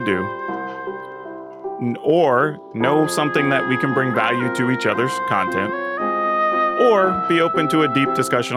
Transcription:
Already playing: C2 G3 F4 G4 C5
0.11 G3
0.48 C2
0.87 G3
1.25 E4
1.64 G4
2.04 E4
2.43 G3
2.80 F2 G#4
3.35 C4 F4
3.89 G#3 C4 F4
4.15 C5
4.40 C4 F4 A#4
4.94 C2 C5
5.46 C4 F4
5.73 C#5
5.98 G#3 C4 F4 D#5
6.52 C4 F4
7.02 C2 E5
7.54 C4 G4
8.05 E3 C4 G4

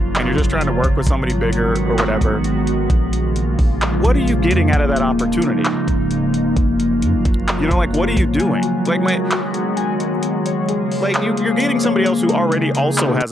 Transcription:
Already playing: F#1 C#3 F3 F#3 A#3 F4
0.15 clap, closed hi-hat
0.38 F#1, kick, closed hi-hat
0.61 closed hi-hat
0.84 F#1, kick, closed hi-hat
1.07 G#1 D#3 G#3 B3 F#4, kick, closed hi-hat
1.30 closed hi-hat
1.53 closed hi-hat
1.76 closed hi-hat
1.98 clap, closed hi-hat
2.21 G#1, kick, closed hi-hat
2.44 closed hi-hat
2.67 closed hi-hat
2.90 A#1 C#3 F3 A#3 F4, kick, closed hi-hat
3.13 closed hi-hat
3.36 closed hi-hat
3.59 A#1, kick, open hi-hat
3.81 clap, closed hi-hat
4.04 A#1, kick, closed hi-hat
4.28 closed hi-hat
4.50 F2, closed hi-hat
4.73 D#1 D#4, kick, closed hi-hat
4.96 closed hi-hat
5.19 closed hi-hat
5.42 closed hi-hat
5.65 clap, closed hi-hat
5.88 C#1, kick, closed hi-hat
6.11 closed hi-hat
6.34 closed hi-hat
6.57 F#1 F#3 F4, kick, closed hi-hat
6.80 closed hi-hat
7.02 F#2, closed hi-hat
7.14 F#1
7.25 F#1, kick, closed hi-hat
7.48 clap, closed hi-hat
7.71 F#1, kick, closed hi-hat
7.94 closed hi-hat
8.17 G#1, kick, closed hi-hat
8.39 D#3 F#3 G#3 B3 F#4 G#5, closed hi-hat
8.62 F#4, closed hi-hat
8.85 G#3, closed hi-hat
9.08 closed hi-hat
9.31 F#4, clap, closed hi-hat
9.54 G#3, closed hi-hat
9.76 G#5, closed hi-hat
10.00 F#4, closed hi-hat
10.23 C#3 F3 A#3 G#4, closed hi-hat
10.46 C#5, closed hi-hat
10.69 G#4, closed hi-hat
10.92 open hi-hat
11.14 clap, closed hi-hat
11.37 closed hi-hat
11.60 A#3, closed hi-hat
11.83 C#5, closed hi-hat
12.05 D#4 G#4, closed hi-hat
12.28 D#4, closed hi-hat
12.52 D#3, closed hi-hat
12.75 closed hi-hat
12.97 D#4, clap, closed hi-hat

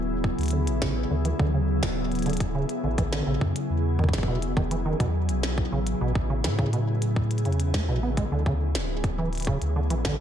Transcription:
Already playing: D1 C#3 F#3 B3 E4 G#4
0.24 kick
0.38 D2, closed hi-hat
0.41 closed hi-hat
0.43 closed hi-hat
0.46 closed hi-hat
0.48 closed hi-hat
0.51 D3, closed hi-hat
0.67 A1, closed hi-hat
0.82 C#3, kick, snare
1.11 D2 D3
1.25 E3, closed hi-hat
1.39 D2 D3, kick
1.54 C#3
1.83 D1, kick, snare, closed hi-hat
2.12 closed hi-hat
2.15 closed hi-hat
2.19 closed hi-hat
2.22 closed hi-hat
2.26 D3, closed hi-hat
2.30 closed hi-hat
2.33 closed hi-hat
2.37 closed hi-hat
2.40 kick, closed hi-hat
2.55 C#3
2.69 closed hi-hat
2.84 A1 D3
2.98 E3, kick, closed hi-hat
3.13 D3, snare
3.27 A1 C#3
3.41 F#2, kick
3.56 closed hi-hat
3.70 E2
3.99 D#3, kick
4.04 kick
4.09 kick
4.13 E1, kick, snare, closed hi-hat
4.18 kick
4.23 kick
4.28 B2
4.42 closed hi-hat
4.57 D#3, kick
4.71 E3, closed hi-hat
4.86 D#3
5.00 E2 B2, kick, closed hi-hat
5.29 B1, closed hi-hat
5.43 snare
5.58 kick
5.72 A1 C#3
5.87 closed hi-hat
6.01 A1 B2
6.15 kick
6.30 C#3
6.44 A2 E3, snare, closed hi-hat
6.59 C#3, kick
6.73 B2, closed hi-hat
7.02 closed hi-hat
7.16 kick
7.31 closed hi-hat
7.38 closed hi-hat
7.45 E2 C#3, closed hi-hat
7.53 closed hi-hat
7.60 closed hi-hat
7.74 A3, kick, snare
7.88 A1 B2
8.03 B3
8.17 G#3, kick, closed hi-hat
8.32 D2 D3
8.46 C#3, kick
8.75 D1, snare, closed hi-hat
9.04 kick, closed hi-hat
9.18 E3
9.33 closed hi-hat
9.35 closed hi-hat
9.38 closed hi-hat
9.40 closed hi-hat
9.42 closed hi-hat
9.45 C#3, kick, closed hi-hat
9.62 D2, closed hi-hat
9.76 D3
9.90 A1 E3, closed hi-hat
10.05 D3, kick, snare

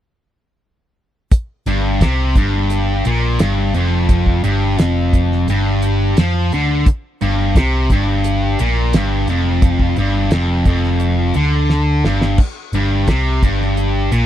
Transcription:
1.31 kick, closed hi-hat
1.66 G1 G2, closed hi-hat
2.01 C2 C3, kick, snare, closed hi-hat
2.35 G1 G2, kick, closed hi-hat
2.70 closed hi-hat
3.05 A#1 A#2, closed hi-hat
3.39 G1 G2, snare, closed hi-hat
3.74 F1 F2, closed hi-hat
4.09 kick, closed hi-hat
4.26 kick
4.44 G1 G2, closed hi-hat
4.78 F1 F2, snare, closed hi-hat
5.13 kick, closed hi-hat
5.32 snare
5.48 G1 G2, closed hi-hat
5.82 closed hi-hat
6.17 F2 F3, snare, closed hi-hat
6.52 D2 D3, closed hi-hat
6.86 kick, closed hi-hat
7.21 G1 G2, closed hi-hat
7.55 C2 C3, kick, snare, closed hi-hat
7.90 G1 G2, kick, closed hi-hat
8.24 closed hi-hat
8.59 A#1 A#2, closed hi-hat
8.93 G1 G2, snare, closed hi-hat
9.27 F1 F2, closed hi-hat
9.62 kick, closed hi-hat
9.79 kick
9.96 G1 G2, closed hi-hat
10.31 F1 F2, snare, closed hi-hat
10.65 F1 F2, kick, closed hi-hat
10.84 snare
11.00 closed hi-hat
11.34 D2 D3, closed hi-hat
11.70 snare
12.04 G1 G2, snare
12.21 snare
12.38 kick, splash, crash
12.73 G1 G2, closed hi-hat
13.07 C2 C3, kick, snare, closed hi-hat
13.43 G1 G2, kick, closed hi-hat
13.61 snare
13.77 closed hi-hat
14.11 A#1 A#2, closed hi-hat

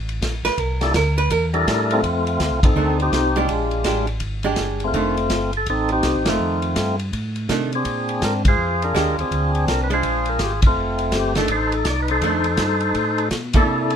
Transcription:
Already playing: A1
0.09 ride
0.21 A#1, kick, snare, hi-hat pedal, ride
0.43 A#1 B4, snare, ride
0.57 C2 A#4, kick, ride
0.81 G3 A#3 D4 E4 A4, snare, ride
0.94 D2 A#4, kick, snare, hi-hat pedal, ride
1.18 B4, ride
1.30 E2 A#4, kick, ride
1.54 G3 D4 E4 A4 A#4, ride
1.67 A2, kick, snare, hi-hat pedal, ride
1.91 A3 C4 F4, ride
2.03 F2, kick, ride
2.27 ride
2.40 D#2, kick, snare, hi-hat pedal, ride
2.51 C2
2.63 A1 C4 D#4 A4, kick, ride
2.74 D2 D#3 A3 D4
3.00 C4 D#4 G4, ride
3.12 C2, kick, snare, hi-hat pedal, ride
3.36 G#3 D4 F4 G4, ride
3.48 A#1, kick, ride
3.71 ride
3.84 A1 G#3 D4 G4, kick, snare, hi-hat pedal, ride
4.07 ride
4.20 G#1, kick, ride
4.43 G#3 D4 G4, ride
4.56 G1, kick, snare, hi-hat pedal, ride
4.80 ride
4.84 A3 C4 F4
4.93 F1 D#3 A3 D4, kick, ride
5.17 ride
5.30 G1, kick, snare, hi-hat pedal, ride
5.53 ride
5.57 A4
5.66 A1 C4 D#4, kick, ride
5.70 A4
5.89 C4 D#4 G4, ride
6.03 C2, kick, snare, hi-hat pedal, ride
6.16 A1
6.26 F1 D#3 A3 C4 F4, snare, ride
6.40 F2
6.62 ride
6.76 G2, kick, snare, hi-hat pedal, ride
6.99 ride
7.13 A2, kick, ride
7.36 ride
7.49 C3 D#3 A3 D4, kick, snare, hi-hat pedal, ride
7.72 C4 D4 G#4, ride
7.85 A#2, kick, ride
8.09 ride
8.21 G#2 A#4, kick, snare, hi-hat pedal, ride
8.45 G#4 C5, kick, ride
8.49 F4
8.58 F2
8.82 D4 F4 A#4, ride
8.95 D#2 G#3 D4 G4, kick, snare, hi-hat pedal, ride
9.17 D#2 C4 D4 G#4, ride
9.31 D2, kick, ride
9.55 ride
9.67 C2 A#4, kick, snare, hi-hat pedal, ride
9.84 B4
9.90 G#3 D4 F4 G#4 C5, ride
10.03 A#1, kick, ride
10.26 A#4, ride
10.39 G#1 G4, kick, snare, hi-hat pedal, ride
10.62 kick, ride
10.67 A3 C4 F4
10.76 F1
10.99 ride
11.12 G1, kick, snare, hi-hat pedal, ride
11.17 G4
11.35 D#3 A3 D4 A4, snare, ride
11.48 A1 D#4 A4 C5, kick, ride
11.72 A4, ride
11.85 C2 D5, kick, snare, hi-hat pedal, ride
12.02 B4
12.08 D#4 A4 C5, ride
12.21 F2 D#3 A3 D4, kick, ride
12.44 ride
12.57 G2, kick, snare, hi-hat pedal, ride
12.80 ride
12.94 A2, kick, ride
13.18 ride
13.31 B2, kick, snare, hi-hat pedal, ride
13.53 A#3 D4 E4 A4, kick, ride
13.66 C3
13.90 ride

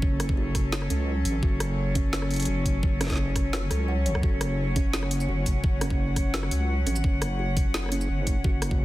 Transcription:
Already playing: F#3 C#4 A4 C#5
0.02 F#1, kick
0.20 cross-stick, closed hi-hat
0.29 kick
0.37 F#4
0.55 kick, cross-stick, closed hi-hat
0.72 snare
0.82 cross-stick
0.90 C#2 C#4, closed hi-hat
1.25 A1, closed hi-hat
1.43 F#1 F#4, kick
1.60 cross-stick, closed hi-hat
1.95 C#4, kick, closed hi-hat
2.13 snare
2.22 cross-stick
2.31 closed hi-hat
2.34 closed hi-hat
2.36 closed hi-hat
2.40 closed hi-hat
2.42 closed hi-hat
2.45 F#1 F#4, closed hi-hat
2.65 kick, closed hi-hat
2.83 F#1, kick
3.01 C#4, cross-stick, snare, closed hi-hat
3.04 snare
3.07 kick, snare
3.10 snare, closed hi-hat
3.12 snare
3.16 snare
3.36 kick, cross-stick, closed hi-hat
3.53 F#4, snare
3.71 C#2 A4, cross-stick, closed hi-hat
3.88 F#5
4.06 G#1 C#5, closed hi-hat
4.15 C#2, cross-stick
4.23 F#1 F#4, kick
4.41 cross-stick, closed hi-hat
4.75 C#4 F#5, kick, closed hi-hat
4.93 snare
5.03 cross-stick
5.11 closed hi-hat
5.20 shaker
5.29 F#1 F#4
5.46 kick, closed hi-hat, shaker
5.64 F#1, kick
5.81 C#4, cross-stick, closed hi-hat
5.90 kick
6.16 kick, cross-stick, closed hi-hat
6.34 F#4, snare
6.43 cross-stick
6.51 C#2, closed hi-hat
6.86 A1 C#4, closed hi-hat, shaker
6.96 shaker
7.04 F#1, kick
7.22 cross-stick, closed hi-hat
7.39 F#4
7.57 kick, closed hi-hat
7.74 snare
7.83 cross-stick
7.86 cross-stick
7.89 C#4, cross-stick, closed hi-hat
8.01 shaker
8.09 F#1
8.27 kick, closed hi-hat, shaker
8.44 F#1 F#4, kick
8.62 cross-stick, closed hi-hat
8.71 kick

